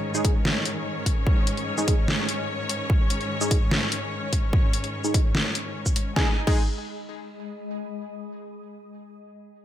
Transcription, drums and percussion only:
0.15 shaker
0.25 kick, closed hi-hat
0.45 snare
0.65 closed hi-hat
1.06 kick, closed hi-hat
1.27 kick
1.47 closed hi-hat
1.57 closed hi-hat
1.78 shaker
1.88 kick, closed hi-hat
2.08 snare
2.29 closed hi-hat
2.69 closed hi-hat
2.90 kick
3.10 closed hi-hat
3.21 closed hi-hat
3.41 shaker
3.51 kick, closed hi-hat
3.71 snare
3.92 closed hi-hat
4.33 kick, closed hi-hat
4.53 kick
4.73 closed hi-hat
4.84 closed hi-hat
5.04 shaker
5.14 kick, closed hi-hat
5.35 snare
5.55 closed hi-hat
5.86 kick, shaker
5.96 closed hi-hat
6.16 kick, snare
6.47 kick, crash

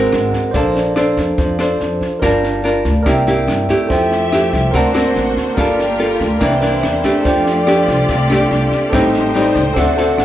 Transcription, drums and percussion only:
0.12 cross-stick, snare
0.33 kick, snare
0.54 kick, snare
0.75 snare
0.96 cross-stick, snare
1.17 kick, snare
1.38 kick, snare
1.59 cross-stick, snare
1.80 snare
2.01 kick, snare
2.22 kick, cross-stick, snare
2.44 snare
2.64 snare
2.85 kick, snare
3.06 kick, cross-stick, snare
3.28 snare
3.48 cross-stick, snare
3.69 kick, snare
3.90 kick, snare
4.12 snare
4.32 cross-stick, snare
4.53 kick, snare
4.74 kick, snare
4.95 cross-stick, snare
5.16 snare
5.37 kick, snare
5.58 kick, cross-stick, snare
5.79 snare
6.00 snare
6.20 kick, snare
6.41 kick, cross-stick, snare
6.63 snare
6.83 cross-stick, snare
7.04 kick, snare
7.25 kick, snare
7.46 snare
7.67 cross-stick, snare
7.88 kick, snare
8.09 kick, snare
8.30 cross-stick, snare
8.51 snare
8.72 kick, snare
8.93 kick, cross-stick, snare
9.14 snare
9.35 snare
9.55 kick, snare
9.76 kick, cross-stick, snare
9.98 snare
10.18 cross-stick, snare

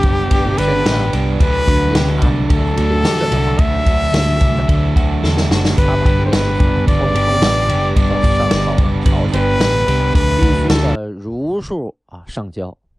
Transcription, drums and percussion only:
0.03 kick, ride
0.31 kick, ride
0.58 ride
0.86 snare, ride
1.13 ride
1.40 kick, ride
1.68 kick, ride
1.95 snare, ride
2.22 kick, ride
2.50 kick, ride
2.77 ride
3.05 snare, ride
3.32 ride
3.59 kick, ride
3.86 kick, ride
4.14 snare, ride
4.41 kick, ride
4.69 kick, ride
4.96 kick, ride
5.24 snare
5.37 snare
5.51 snare
5.65 snare
5.78 kick, hi-hat pedal, ride
6.05 kick, ride
6.33 snare, ride
6.60 kick, ride
6.88 kick, ride
7.15 ride
7.42 snare, ride
7.69 ride
7.96 kick, ride
8.24 kick, ride
8.51 snare, ride
8.78 kick, ride
9.06 kick, ride
9.33 ride
9.61 snare, ride
9.88 ride
10.15 kick, ride
10.42 kick, ride
10.70 snare, ride

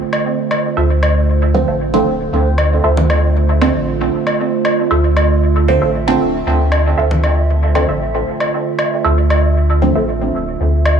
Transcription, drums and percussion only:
0.13 low woodblock
0.51 low woodblock
1.03 low woodblock
2.58 low woodblock
2.97 low conga
3.10 low woodblock
3.62 low woodblock
4.27 low woodblock
4.65 low woodblock
5.17 low woodblock
6.72 low woodblock
7.11 low conga
7.24 low woodblock
7.75 low woodblock
8.40 low woodblock
8.79 low woodblock
9.30 low woodblock
10.85 low woodblock

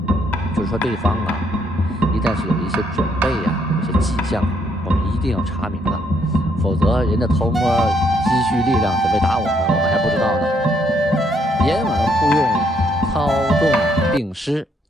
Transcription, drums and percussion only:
0.08 taiko, taiko low-mid, taiko high, high woodblock
0.34 taiko rim, taiko high
0.45 taiko high
0.57 taiko low-mid, taiko high, high woodblock
0.82 taiko rim, taiko high
1.05 taiko, taiko low-mid, taiko high, high woodblock
1.29 taiko rim, taiko high
1.42 taiko high
1.53 taiko low-mid, taiko high, high woodblock
1.78 taiko low-mid, taiko high
1.90 taiko high
2.02 taiko, taiko mid, taiko high, high woodblock
2.27 taiko rim, taiko high
2.39 taiko high
2.50 taiko mid, taiko high, high woodblock
2.74 taiko rim, taiko high
2.98 taiko, taiko mid, taiko high, high woodblock
3.22 taiko rim, taiko high
3.34 taiko high
3.46 taiko mid, taiko high, high woodblock
3.70 taiko mid, taiko high
3.83 taiko high
3.94 taiko, taiko low-mid, taiko high, high woodblock
4.18 taiko rim, taiko high
4.30 taiko high
4.42 taiko low-mid, taiko high, high woodblock
4.66 taiko high
4.90 taiko, taiko low-mid, taiko high, high woodblock
5.03 taiko low-mid
5.14 taiko low-mid, taiko high
5.27 taiko low-mid
5.38 taiko high, high woodblock
5.62 taiko high
5.74 taiko high
5.86 taiko, taiko low-mid, taiko mid, taiko high, high woodblock
6.10 taiko low-mid, taiko mid, taiko high
6.22 taiko low-mid, taiko mid
6.34 taiko low-mid, taiko mid, taiko high, high woodblock
6.47 taiko low-mid, taiko mid
6.58 taiko low-mid, taiko mid, taiko high
6.70 taiko low-mid, taiko mid, taiko high
6.82 taiko, taiko low-mid, taiko mid, taiko high, high woodblock
7.06 taiko low-mid, taiko mid, taiko high
7.18 taiko high
7.30 taiko low-mid, taiko mid, taiko high, high woodblock
7.42 taiko low-mid, taiko mid
7.54 taiko high
7.66 taiko high
7.78 taiko low-mid, taiko high, high woodblock
7.90 taiko high
8.02 taiko low-mid, taiko high, high woodblock
8.14 taiko low-mid, taiko high
8.26 taiko high, high woodblock
8.50 taiko high
8.62 taiko high
8.73 taiko low-mid, taiko high, high woodblock
8.86 taiko high
8.98 taiko high
9.10 taiko high
9.21 taiko low-mid, taiko high, high woodblock
9.34 taiko high
9.46 taiko high
9.58 taiko high
9.69 taiko mid, taiko high, high woodblock
9.82 taiko high
9.92 taiko mid, taiko high, high woodblock
10.05 taiko mid, taiko high
10.17 taiko high, high woodblock
10.41 taiko high
10.53 taiko high
10.64 taiko mid, taiko high, high woodblock
10.77 taiko high
10.89 taiko high
11.01 taiko high
11.12 taiko mid, taiko high, high woodblock
11.25 taiko high
11.48 taiko high
11.60 taiko low-mid, taiko high, high woodblock
11.72 taiko high
11.83 taiko high, high woodblock
11.95 taiko low-mid, taiko high
12.07 taiko low-mid, taiko high, high woodblock
12.31 taiko rim, taiko high
12.43 taiko high
12.55 taiko high, high woodblock
12.66 taiko high
12.79 taiko low-mid, taiko high
12.91 taiko high
13.02 taiko low-mid, taiko high, high woodblock
13.14 taiko high
13.26 taiko low-mid, taiko high
13.38 taiko high
13.50 taiko low-mid, taiko mid, taiko high, high woodblock
13.63 taiko high
13.74 taiko rim, taiko high
13.86 taiko high
13.97 taiko low-mid, taiko mid, taiko high, high woodblock
14.09 taiko high

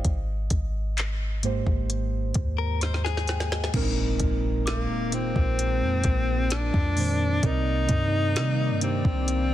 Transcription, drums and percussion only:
0.05 kick, closed hi-hat
0.50 kick, closed hi-hat
0.98 clap, closed hi-hat
1.43 closed hi-hat
1.67 kick
1.90 closed hi-hat
2.34 kick, closed hi-hat
2.81 snare, closed hi-hat
2.94 snare
3.06 snare
3.17 snare
3.27 snare, closed hi-hat
3.40 snare
3.52 snare
3.64 snare
3.74 kick, closed hi-hat, crash
4.20 kick, closed hi-hat
4.67 snare, closed hi-hat
5.12 closed hi-hat
5.36 kick
5.59 closed hi-hat
6.04 kick, closed hi-hat
6.50 snare, closed hi-hat
6.74 kick
6.97 open hi-hat
7.43 kick, closed hi-hat
7.89 kick, closed hi-hat
8.36 snare, closed hi-hat
8.81 closed hi-hat
9.05 kick
9.28 closed hi-hat

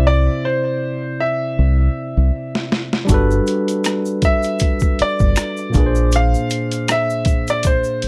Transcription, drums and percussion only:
2.55 snare
2.72 snare
2.93 snare
3.09 kick, closed hi-hat, shaker
3.31 shaker
3.47 closed hi-hat, shaker
3.68 closed hi-hat, shaker
3.84 finger snap, cross-stick, closed hi-hat, shaker
4.05 shaker
4.22 kick, closed hi-hat, shaker
4.43 closed hi-hat, shaker
4.59 kick, closed hi-hat, shaker
4.80 kick, shaker
4.99 closed hi-hat
5.19 kick, shaker
5.36 finger snap, cross-stick, closed hi-hat, shaker
5.57 shaker
5.73 kick, closed hi-hat, shaker
5.95 shaker
6.12 closed hi-hat, shaker
6.34 shaker
6.50 closed hi-hat, shaker
6.71 closed hi-hat, shaker
6.88 finger snap, cross-stick, closed hi-hat, shaker
7.10 shaker
7.25 kick, closed hi-hat, shaker
7.47 closed hi-hat, shaker
7.63 kick, closed hi-hat, shaker
7.84 shaker
8.02 closed hi-hat

